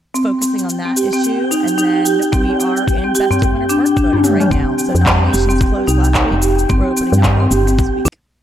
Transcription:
0.13 0.40 C4 medium
0.13 4.51 G4 medium
0.13 4.51 G5 medium
0.13 cabasa soft
0.42 0.57 C4 medium
0.42 cabasa medium
0.59 cabasa soft
0.70 cabasa soft
0.85 0.95 C4 medium
0.97 1.12 G4 medium
0.97 cabasa medium
1.13 1.23 C4 medium
1.13 cabasa soft
1.24 cabasa soft
1.51 1.67 D#4 medium
1.51 cabasa medium
1.68 cabasa soft
1.78 1.94 D#4 medium
1.78 cabasa soft
2.05 2.21 G4 medium
2.05 cabasa medium
2.22 cabasa soft
2.33 2.58 C4 medium
2.33 kick loud
2.33 cabasa soft
2.50 tabla na soft
2.60 2.75 C4 medium
2.60 cabasa medium
2.77 cabasa soft
2.88 kick loud
2.88 cabasa soft
3.04 3.14 C4 medium
3.15 3.30 G4 medium
3.15 cabasa medium
3.31 3.41 C4 medium
3.31 tabla na medium
3.31 tabla ge medium
3.31 cabasa soft
3.42 kick medium
3.42 cabasa soft
3.69 3.85 D4 medium
3.69 cabasa medium
3.86 cabasa soft
3.97 4.12 D4 medium
3.97 kick loud
3.97 cabasa soft
4.13 high tom soft
4.13 tabla ge medium
4.24 4.39 G4 medium
4.24 mid tom medium
4.24 tabla tin medium
4.24 cabasa medium
4.40 mid tom medium
4.40 tabla na medium
4.40 cabasa soft
4.51 4.64 F1 loud
4.51 4.77 C4 medium
4.51 8.08 G4 medium
4.51 8.08 G5 medium
4.51 kick loud
4.51 cabasa soft
4.78 4.94 C4 medium
4.78 cabasa medium
4.95 5.29 F2 medium
4.95 cabasa soft
5.06 kick medium
5.06 clap loud
5.06 cabasa soft
5.22 5.32 C4 medium
5.33 5.71 F1 medium
5.33 5.48 G4 medium
5.33 cabasa medium
5.49 5.59 C4 medium
5.49 cabasa soft
5.61 kick loud
5.61 cabasa soft
5.87 6.25 C2 medium
5.87 6.03 D#4 medium
5.87 cabasa medium
6.04 cabasa soft
6.15 6.30 D#4 medium
6.15 kick loud
6.15 clap medium
6.15 cabasa soft
6.31 6.66 F1 medium
6.42 6.57 G4 medium
6.42 cabasa medium
6.59 cabasa soft
6.69 6.82 G1 loud
6.69 6.95 C4 medium
6.69 kick loud
6.69 cabasa soft
6.97 7.12 C4 medium
6.97 cabasa medium
7.12 7.47 G2 loud
7.12 cabasa soft
7.24 kick loud
7.24 clap loud
7.24 cabasa soft
7.40 7.50 C4 medium
7.51 7.89 G1 medium
7.51 7.67 G4 medium
7.51 cabasa medium
7.67 7.78 C4 loud
7.67 cabasa soft
7.79 kick loud
7.79 cabasa soft

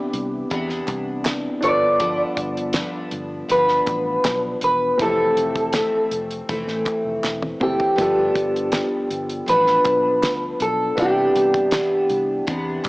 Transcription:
0.00 0.49 C3 medium
0.00 0.50 E3 medium
0.00 0.51 B3 medium
0.00 0.52 D4 medium
0.00 1.58 D4 medium
0.00 1.59 E4 medium
0.00 0.47 G4 medium
0.00 1.60 G4 medium
0.00 1.61 B4 medium
0.13 0.43 C2 loud
0.13 closed hi-hat medium
0.50 0.81 E2 medium
0.50 1.63 C3 medium
0.50 1.63 E3 medium
0.50 1.63 B3 medium
0.50 1.62 D4 loud
0.50 kick loud
0.50 closed hi-hat medium
0.69 snare soft
0.88 1.48 C2 medium
0.88 kick medium
0.88 clap medium
0.88 closed hi-hat medium
1.25 snare loud
1.25 clap medium
1.25 closed hi-hat medium
1.61 2.23 G1 loud
1.61 2.00 B3 soft
1.61 4.57 D4 medium
1.61 2.00 D4 medium
1.61 4.58 F4 medium
1.61 4.59 A4 medium
1.61 3.46 D5 medium
1.61 closed hi-hat medium
1.65 1.99 F3 soft
1.65 4.60 B4 medium
2.00 2.73 G2 medium
2.00 2.75 F3 medium
2.00 2.75 B3 medium
2.00 2.76 D4 medium
2.00 kick loud
2.00 closed hi-hat medium
2.37 2.82 G1 loud
2.37 kick loud
2.37 closed hi-hat medium
2.57 closed hi-hat medium
2.73 3.47 G2 medium
2.73 3.50 F3 medium
2.73 3.50 B3 medium
2.73 snare loud
2.73 clap medium
2.73 closed hi-hat medium
2.77 3.51 D4 medium
3.11 3.42 G1 loud
3.11 closed hi-hat medium
3.48 3.80 G1 loud
3.48 4.99 G2 medium
3.48 4.99 F3 medium
3.48 5.00 B3 medium
3.48 4.63 B4 loud
3.48 closed hi-hat medium
3.53 5.00 D4 medium
3.68 snare soft
3.86 4.17 A1 medium
3.86 kick loud
3.86 clap medium
3.86 closed hi-hat medium
4.24 4.54 B1 loud
4.24 snare loud
4.24 clap loud
4.24 closed hi-hat loud
4.61 4.92 E1 medium
4.61 4.98 B4 medium
4.61 closed hi-hat medium
4.98 5.29 F1 loud
4.98 5.72 F2 medium
4.98 5.73 E3 medium
4.98 5.74 A3 medium
4.98 7.56 C4 medium
4.98 5.74 C4 medium
4.98 7.57 E4 medium
4.98 7.58 G4 medium
4.98 kick loud
4.98 closed hi-hat loud
5.02 7.70 A4 loud
5.02 7.59 A4 medium
5.37 5.82 F1 loud
5.37 closed hi-hat medium
5.56 kick medium
5.56 closed hi-hat soft
5.72 6.48 F2 medium
5.72 6.48 E3 medium
5.72 6.49 A3 medium
5.72 6.49 C4 medium
5.72 snare loud
5.72 clap medium
5.72 closed hi-hat loud
6.11 6.41 F1 medium
6.11 closed hi-hat medium
6.31 closed hi-hat medium
6.49 6.64 F1 loud
6.49 7.61 E3 medium
6.49 7.60 A3 medium
6.49 7.59 C4 medium
6.49 kick loud
6.49 closed hi-hat medium
6.67 6.83 A1 medium
6.67 snare soft
6.86 kick loud
6.86 clap medium
6.86 closed hi-hat medium
7.05 7.20 F1 medium
7.24 7.54 E1 medium
7.24 snare medium
7.24 clap medium
7.43 high tom medium
7.60 7.76 F#1 medium
7.60 7.97 E3 soft
7.60 7.98 A3 soft
7.60 7.98 C4 soft
7.60 7.99 E4 soft
7.60 7.99 G4 soft
7.60 9.55 G4 medium
7.60 7.99 A4 medium
7.60 mid tom loud
7.80 floor tom medium
7.96 8.28 G1 loud
7.96 9.45 G2 medium
7.96 9.46 F3 medium
7.96 10.93 B3 medium
7.96 9.49 B3 medium
7.96 10.94 D4 medium
7.96 10.94 F4 medium
7.96 kick loud
7.96 closed hi-hat loud
8.00 9.50 D4 medium
8.00 10.95 A4 medium
8.35 8.81 G1 medium
8.35 kick loud
8.35 closed hi-hat medium
8.56 closed hi-hat medium
8.72 snare loud
8.72 clap medium
8.72 closed hi-hat medium
9.11 9.41 G1 medium
9.11 closed hi-hat medium
9.30 closed hi-hat medium
9.46 9.78 A1 medium
9.46 10.97 G2 medium
9.46 10.97 F3 medium
9.46 10.98 B3 medium
9.46 10.62 B4 loud
9.46 closed hi-hat medium
9.50 10.98 D4 medium
9.67 snare soft
9.85 10.23 B1 medium
9.85 kick medium
9.85 clap medium
9.85 closed hi-hat medium
10.23 10.53 D2 loud
10.23 snare loud
10.23 clap medium
10.23 closed hi-hat loud
10.60 10.90 B1 medium
10.60 11.00 A4 medium
10.60 closed hi-hat medium
10.95 11.28 C2 loud
10.95 11.70 C3 medium
10.95 11.71 E3 medium
10.95 12.89 B3 medium
10.95 11.73 B3 medium
10.95 12.89 D4 medium
10.95 11.74 D4 medium
10.95 12.89 E4 medium
10.95 kick loud
10.95 closed hi-hat medium
11.00 12.44 G4 medium
11.00 12.89 G4 medium
11.35 11.80 C2 loud
11.35 closed hi-hat medium
11.54 kick medium
11.54 closed hi-hat soft
11.71 12.45 C3 soft
11.71 12.46 E3 medium
11.71 12.48 B3 medium
11.71 12.48 D4 medium
11.71 snare loud
11.71 clap medium
11.71 closed hi-hat loud
12.10 12.40 C2 loud
12.10 closed hi-hat medium
12.47 12.78 E2 loud
12.47 12.89 C3 medium
12.47 12.89 E3 medium
12.47 12.89 B3 medium
12.47 12.89 D4 loud
12.47 kick loud
12.47 closed hi-hat medium
12.84 12.89 C2 loud
12.84 kick loud
12.84 clap medium
12.84 closed hi-hat medium

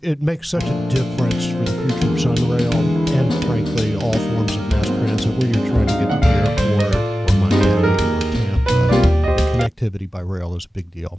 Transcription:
0.56 1.99 A#2 soft
0.56 1.17 F3 soft
0.60 2.03 A3 soft
0.60 kick soft
0.60 ride soft
0.66 2.04 D4 soft
0.96 kick soft
0.96 hi-hat pedal soft
0.96 ride soft
1.18 2.01 F3 soft
1.18 2.02 C4 soft
1.18 ride soft
1.31 kick soft
1.31 ride medium
1.54 1.72 C5 soft
1.66 1.87 A#4 soft
1.66 kick soft
1.66 hi-hat pedal medium
1.66 ride medium
1.78 1.96 A4 soft
1.89 2.08 F4 soft
1.89 snare soft
1.89 ride soft
2.01 3.42 E2 soft
2.01 2.68 D3 soft
2.01 2.72 G#3 soft
2.01 3.42 A#3 soft
2.01 kick soft
2.01 ride medium
2.36 kick soft
2.36 hi-hat pedal soft
2.36 ride medium
2.59 snare soft
2.59 ride soft
2.70 3.41 D3 soft
2.70 3.42 E3 soft
2.70 3.43 G#3 soft
2.70 kick soft
2.70 ride medium
2.96 3.13 E4 soft
3.07 3.28 D4 soft
3.07 kick soft
3.07 hi-hat pedal medium
3.07 ride medium
3.18 3.36 C#4 soft
3.29 3.48 B3 medium
3.29 snare soft
3.42 4.83 D#2 soft
3.42 4.83 D#3 soft
3.42 4.10 G3 soft
3.42 4.83 D4 soft
3.42 kick soft
3.42 ride soft
3.65 snare soft
3.77 kick soft
3.77 hi-hat pedal medium
3.77 ride medium
4.00 ride soft
4.12 4.82 G3 soft
4.12 4.83 A#3 soft
4.12 4.34 D#4 medium
4.12 kick soft
4.12 ride medium
4.36 4.54 D#4 soft
4.47 4.69 G4 soft
4.47 kick soft
4.47 hi-hat pedal medium
4.47 ride medium
4.59 4.77 A#4 soft
4.70 4.89 C5 soft
4.70 kick medium
4.70 ride soft
4.78 6.21 G#2 soft
4.78 6.22 F#3 soft
4.83 6.24 A#3 soft
4.83 kick soft
4.83 ride medium
4.89 5.52 C4 soft
5.06 snare soft
5.18 kick soft
5.18 hi-hat pedal medium
5.18 ride soft
5.41 ride soft
5.52 6.23 G#3 soft
5.52 6.23 C4 soft
5.52 6.05 D4 soft
5.52 kick soft
5.52 ride soft
5.71 5.95 F#4 soft
5.76 kick soft
5.87 6.15 D#4 soft
5.87 6.11 F5 medium
5.87 hi-hat pedal medium
5.87 high tom soft
5.99 high tom soft
6.06 6.30 D4 soft
6.06 6.15 F#5 medium
6.11 mid tom medium
6.22 6.57 A#2 medium
6.22 6.90 A4 medium
6.22 6.43 D5 medium
6.22 6.46 F5 medium
6.22 kick medium
6.22 crash medium
6.44 6.58 D5 medium
6.44 ride soft
6.57 6.92 G2 medium
6.57 6.81 C5 medium
6.57 kick soft
6.57 hi-hat pedal soft
6.57 ride medium
6.79 6.84 D#5 medium
6.79 ride soft
6.91 7.27 A2 medium
6.91 7.60 F4 soft
6.91 7.60 A4 medium
6.91 7.46 D5 medium
6.91 kick soft
6.91 ride medium
7.28 7.62 G2 medium
7.28 kick soft
7.28 hi-hat pedal medium
7.28 ride medium
7.51 7.62 G3 medium
7.51 7.62 G#3 medium
7.51 7.62 C4 medium
7.51 7.63 D#4 medium
7.51 snare medium
7.51 ride soft
7.61 7.97 F2 medium
7.61 7.86 D#4 medium
7.61 8.30 G#4 medium
7.61 7.76 C5 medium
7.61 kick soft
7.61 ride medium
7.77 7.86 A4 medium
7.83 8.31 D#4 medium
7.83 8.63 A#4 medium
7.88 8.31 G4 medium
7.98 8.32 D#2 medium
7.98 kick soft
7.98 hi-hat pedal soft
7.98 ride medium
8.21 ride medium
8.33 8.67 A#1 medium
8.33 kick soft
8.33 snare soft
8.56 kick medium
8.66 9.02 B1 medium
8.66 8.88 B4 medium
8.66 kick soft
8.66 hi-hat pedal medium
8.66 ride medium
8.89 9.02 G3 medium
8.89 9.02 A#3 medium
8.89 9.02 C4 medium
8.89 9.02 F4 medium
8.89 9.26 G4 medium
8.89 9.26 D5 medium
8.89 snare medium
9.03 9.37 D#2 medium
9.03 kick soft
9.03 ride soft
9.24 9.61 D#5 medium
9.24 kick soft
9.28 9.66 G4 medium
9.28 9.66 C5 medium
9.38 9.66 D2 medium
9.38 kick soft
9.38 hi-hat pedal soft
9.38 ride medium
9.59 9.66 F5 medium
9.59 ride soft

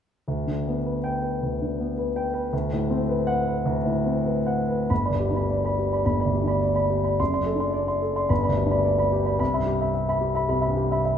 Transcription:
0.28 1.39 D2 soft
0.47 0.78 D3 soft
0.66 0.97 B3 soft
0.85 1.16 B4 soft
1.04 1.34 G5 medium
1.23 1.53 B4 soft
1.42 2.49 D2 soft
1.62 1.91 D3 soft
1.80 2.09 B3 soft
1.98 2.27 B4 soft
2.16 2.45 G5 soft
2.34 2.52 B4 soft
2.53 3.63 D2 soft
2.72 3.02 A2 soft
2.91 3.20 C4 soft
3.09 3.39 B4 soft
3.27 3.58 F#5 medium
3.47 3.78 B4 soft
3.65 4.86 D2 medium
3.85 4.17 A2 soft
4.06 4.39 C4 soft
4.26 4.61 B4 soft
4.47 4.82 F#5 soft
4.69 4.90 B4 soft
4.90 6.02 G1 soft
4.90 5.04 B5 medium
5.05 5.19 D5 soft
5.05 5.19 B5 soft
5.10 5.42 D2 soft
5.20 5.44 G4 soft
5.30 5.61 D4 soft
5.36 5.49 D5 soft
5.36 5.49 B5 soft
5.50 5.63 D5 soft
5.64 5.77 D5 soft
5.64 5.77 B5 soft
5.79 6.01 G4 soft
5.92 6.04 D5 soft
5.92 6.04 B5 soft
6.05 7.16 G1 soft
6.05 6.19 B5 soft
6.20 6.32 D5 soft
6.20 6.32 B5 soft
6.25 6.54 D2 soft
6.34 6.56 G4 soft
6.43 6.73 D4 soft
6.47 6.60 D5 soft
6.47 6.60 B5 soft
6.62 6.73 D5 soft
6.75 6.88 D5 soft
6.75 6.89 B5 soft
6.90 7.13 G4 soft
7.04 7.17 D5 soft
7.04 7.18 B5 soft
7.20 8.27 F#1 soft
7.20 7.32 C6 medium
7.33 7.46 D5 soft
7.33 7.46 C6 soft
7.38 7.67 F#2 soft
7.46 7.69 A4 soft
7.55 7.85 D4 soft
7.60 7.72 D5 soft
7.60 7.73 C6 soft
7.74 7.86 D5 soft
7.88 8.01 D5 soft
7.88 8.01 C6 soft
8.02 8.24 A4 soft
8.16 8.29 D5 soft
8.16 8.29 C6 soft
8.29 9.37 G1 soft
8.29 8.42 B5 medium
8.43 8.56 D5 soft
8.43 8.56 B5 soft
8.49 8.78 D2 soft
8.57 8.79 G4 soft
8.66 8.96 D4 soft
8.71 8.83 D5 soft
8.71 8.84 B5 soft
8.85 8.97 D5 soft
8.98 9.11 D5 soft
8.98 9.11 B5 soft
9.12 9.35 G4 soft
9.26 9.39 D5 soft
9.26 9.38 B5 soft
9.39 10.46 C2 medium
9.39 9.53 B5 medium
9.54 9.66 E5 soft
9.54 9.67 B5 soft
9.58 9.88 G2 soft
9.66 9.89 G4 soft
9.81 9.92 E5 soft
9.81 9.94 B5 soft
9.94 10.07 E5 soft
10.08 10.21 E5 soft
10.08 10.21 B5 soft
10.21 10.44 G4 soft
10.35 10.48 E5 soft
10.35 10.47 B5 soft
10.49 11.18 C2 soft
10.49 10.61 B5 soft
10.61 10.75 E5 soft
10.61 10.75 B5 soft
10.68 10.98 G2 soft
10.77 11.00 G4 soft
10.91 11.04 E5 soft
10.91 11.04 B5 soft
11.05 11.17 E5 soft

